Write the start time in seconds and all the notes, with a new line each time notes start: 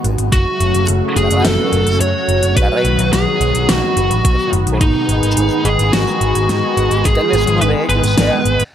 Already playing: D#3 G#3 B3 F#4
0.04 G#1, closed hi-hat
0.18 G#1, closed hi-hat
0.32 F#1 C#3 F#3 A3 F#4, kick, closed hi-hat
0.60 F#1, closed hi-hat
0.74 F#1, closed hi-hat
0.88 F#1, closed hi-hat
1.16 F#1 G#4, closed hi-hat
1.30 F#1, closed hi-hat
1.44 F#1 A4, snare, closed hi-hat
1.72 F#1, closed hi-hat
1.86 F#1, closed hi-hat
2.00 F#2 C#5, closed hi-hat
2.28 F#1, closed hi-hat
2.42 F#1, closed hi-hat
2.56 B1 D#3 B3 B4, kick, closed hi-hat
2.84 B1, closed hi-hat
2.99 B1, closed hi-hat
3.13 B1 G#4, snare, closed hi-hat
3.41 B1, closed hi-hat
3.55 B1, closed hi-hat
3.69 B1 F#4, snare, closed hi-hat
3.97 F#1, closed hi-hat
4.11 A1, closed hi-hat
4.25 B1, kick, closed hi-hat
4.53 F#1, closed hi-hat
4.67 B1, closed hi-hat
4.81 G#1 G#3 D#4 G#4, kick, closed hi-hat
5.09 G#1, closed hi-hat
5.23 G#1, closed hi-hat
5.37 G#1, closed hi-hat
5.65 G#1 G#4, closed hi-hat
5.79 G#1, closed hi-hat
5.93 G#1 F#4, snare, closed hi-hat
6.21 G#1, closed hi-hat
6.35 G#1, closed hi-hat
6.49 G#2, snare, closed hi-hat
6.77 G#1, closed hi-hat
6.91 G#1, closed hi-hat
7.05 G#1 G#4, kick, closed hi-hat
7.33 G#1, closed hi-hat
7.47 G#1, closed hi-hat
7.61 G#1 B4, closed hi-hat
7.89 G#1 B4, closed hi-hat
8.03 G#1, closed hi-hat
8.17 G#1, snare, closed hi-hat
8.45 G#1, closed hi-hat
8.59 G#1, closed hi-hat